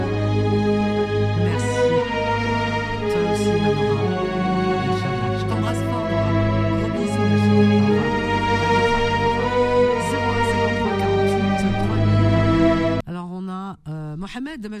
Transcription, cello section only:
0.03 1.48 G#3 medium
1.52 2.01 B3 medium
2.02 3.04 A#3 medium
3.04 4.05 G#3 medium
4.05 5.49 F#3 medium
5.52 6.99 E3 medium
6.99 7.97 G#3 medium
7.97 9.44 A#3 medium
9.44 9.92 B3 medium
9.93 10.89 A#3 medium
10.90 11.87 G3 medium
11.86 13.01 E3 medium

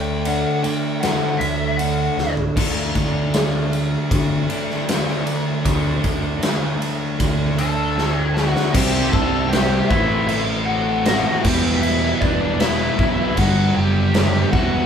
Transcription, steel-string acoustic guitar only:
0.00 0.64 D3 medium
0.00 1.03 A3 medium
0.27 1.80 D4 medium
0.66 1.41 D3 medium
1.04 2.58 A3 medium
1.42 2.58 D3 medium
1.81 2.58 D4 medium
2.20 2.58 F#4 medium

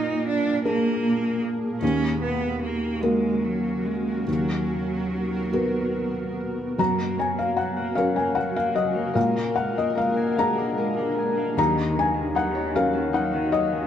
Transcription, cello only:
0.00 0.26 D#4 medium
0.28 0.65 D4 medium
0.65 1.41 A#3 medium
1.81 2.18 C#4 medium
2.21 2.61 B3 medium
2.62 3.03 A#3 medium
3.01 3.45 G#3 medium
3.44 3.87 F#3 medium
3.86 4.28 G#3 medium
4.30 6.35 F#3 medium
6.79 7.00 F#3 soft
6.99 7.20 A#3 soft
7.18 7.40 F#3 soft
7.39 7.58 A#3 soft
7.58 7.79 F#3 soft
7.78 7.98 A#3 soft
7.96 8.19 F#3 soft
8.17 8.37 A#3 soft
8.37 8.58 F#3 soft
8.56 8.76 A#3 soft
8.75 8.97 F#3 soft
8.96 9.16 A#3 soft
9.16 9.38 G#3 soft
9.36 9.57 A#3 soft
9.56 9.77 G#3 soft
9.75 9.95 A#3 soft
9.96 10.17 G#3 soft
10.16 10.38 A#3 soft
10.36 10.56 G#3 soft
10.55 10.75 A#3 soft
10.76 10.98 G#3 soft
10.96 11.17 A#3 soft
11.15 11.38 G#3 soft
11.36 11.55 A#3 soft
11.56 11.77 F#3 medium
11.76 11.97 D#3 soft
11.95 12.15 F#3 soft
12.14 12.32 D#3 soft
12.33 12.55 F#3 soft
12.54 12.75 D#3 soft
12.74 12.96 F#3 medium
12.94 13.13 D#3 soft
13.14 13.35 F#3 medium
13.34 13.54 D#3 medium
13.53 13.74 F#3 soft
13.72 13.86 D#3 medium

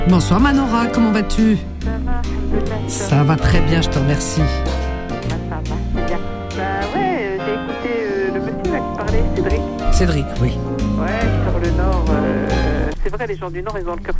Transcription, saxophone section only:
0.00 0.10 A4 medium
0.11 0.39 F3 medium
0.11 0.39 B3 medium
0.11 0.39 D4 medium
0.11 0.39 G4 medium
0.40 1.64 G3 medium
0.40 1.64 D4 medium
0.40 1.64 F4 medium
0.40 1.64 B4 medium
2.54 2.66 D#3 medium
2.54 2.66 A#3 soft
2.54 2.66 C4 medium
2.54 2.67 G4 medium
2.66 3.09 G3 medium
2.66 3.09 C4 medium
2.66 3.10 D#4 medium
2.66 3.09 A#4 medium
3.09 3.36 F3 medium
3.09 3.36 A#3 medium
3.09 3.36 D4 medium
3.09 3.36 A4 medium
3.39 3.52 D#3 medium
3.39 3.52 A#3 medium
3.39 3.53 C4 medium
3.39 3.52 G4 medium
3.53 3.79 F3 medium
3.53 3.80 C4 medium
3.53 3.80 D#4 medium
3.53 3.79 A4 medium
3.83 4.39 A3 medium
3.83 4.39 D#4 medium
3.83 4.39 F4 medium
3.83 4.39 C5 loud
4.39 4.65 A#3 medium
4.39 4.66 D#4 medium
4.39 4.65 G4 medium
4.39 4.65 D5 medium
4.67 5.10 A3 medium
4.67 5.09 D#4 medium
4.67 5.10 F4 medium
4.67 5.10 C5 medium
5.95 6.08 F3 medium
5.95 6.09 A#3 medium
5.95 6.08 D4 medium
5.95 6.08 G4 medium
6.11 6.53 G3 medium
6.11 6.52 D4 medium
6.11 6.53 F4 medium
6.11 6.52 A#4 medium
6.54 6.79 F3 medium
6.54 6.80 A#3 medium
6.54 6.80 D4 medium
6.54 6.80 A4 medium
6.81 7.20 F3 medium
6.81 7.20 C4 medium
6.81 7.20 D#4 medium
6.81 7.20 G#4 medium
7.38 7.64 G#3 medium
7.38 7.64 D#4 medium
7.38 7.64 F4 medium
7.38 7.64 C5 loud
7.67 8.20 G#3 medium
7.67 8.20 D4 medium
7.67 8.19 F4 medium
7.67 8.19 A#4 medium

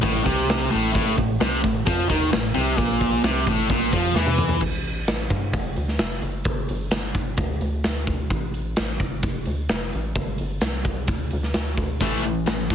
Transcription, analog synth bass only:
0.03 0.24 A1 medium
0.26 0.68 C2 medium
0.74 0.94 A1 medium
0.95 1.16 A1 loud
1.18 1.39 A1 medium
1.41 1.62 C2 loud
1.64 1.85 A1 medium
1.87 2.08 F2 loud
2.10 2.31 D#2 medium
2.34 2.54 A1 medium
2.56 2.77 C2 medium
2.78 3.21 A#1 loud
3.23 3.45 C2 loud
3.48 3.69 A1 loud
3.70 3.91 A#1 medium
3.93 4.14 F2 medium
4.15 4.58 E2 medium
4.62 5.06 A1 medium
5.07 5.30 A1 medium
5.30 5.53 G2 medium
5.54 5.76 F1 medium
5.77 5.99 D2 medium
6.00 6.22 F1 medium
6.22 6.47 F#1 medium
6.45 6.68 G1 loud
6.70 6.91 G1 loud
6.91 7.36 G1 medium
7.37 7.60 D2 medium
7.62 7.84 D2 medium
7.86 8.07 D2 medium
8.08 8.30 D2 medium
8.30 8.75 A1 medium
8.79 8.99 A1 medium
9.00 9.22 G1 medium
9.23 9.45 F1 medium
9.47 9.69 D2 medium
9.70 9.92 F1 medium
9.95 10.15 A1 medium
10.16 10.38 G1 medium
10.40 10.62 G1 medium
10.62 11.10 C2 medium
11.08 11.30 D2 medium
11.33 11.54 D2 medium
11.55 11.77 D2 medium
11.78 12.00 D2 medium
12.01 12.45 A1 medium
12.48 12.70 A1 medium
12.71 12.74 E1 medium

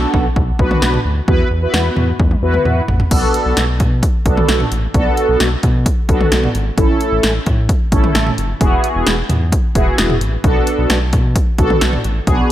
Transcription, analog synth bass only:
0.14 0.30 B1 medium
0.36 0.52 B1 loud
0.59 0.75 B1 medium
0.82 0.98 B1 loud
1.05 1.21 D2 loud
1.28 1.44 E2 loud
1.51 1.67 E2 medium
1.74 1.90 E2 loud
1.97 2.13 E2 loud
2.20 2.36 E2 loud
2.42 2.58 E2 loud
2.65 2.81 E2 medium
2.88 3.04 A1 medium
3.11 3.27 B1 loud
3.45 3.53 B1 medium
3.57 3.82 B1 loud
3.80 4.04 B2 loud
4.26 4.42 B1 loud
4.49 4.65 B1 loud
4.71 4.87 A1 medium
4.94 5.10 B1 loud
5.29 5.37 B1 medium
5.40 5.56 B1 loud
5.63 5.87 B2 loud
6.09 6.25 B1 loud
6.32 6.48 B1 loud
6.55 6.71 G#1 medium
6.78 6.94 A1 loud
7.12 7.20 A1 medium
7.23 7.39 A1 loud
7.47 7.71 A2 loud
7.92 8.08 A1 loud
8.15 8.31 A1 loud
8.38 8.54 F#1 medium
8.61 8.77 E1 loud
8.95 9.03 E1 loud
9.07 9.23 E1 loud
9.29 9.54 E2 loud
9.75 9.91 E1 loud
9.98 10.23 E1 loud
10.21 10.37 A1 medium
10.44 10.60 B1 loud
10.78 10.86 B1 loud
10.90 11.14 B1 loud
11.13 11.37 B2 loud
11.58 11.75 B1 loud
11.81 11.97 B1 loud
12.04 12.20 A1 medium
12.27 12.43 B1 loud

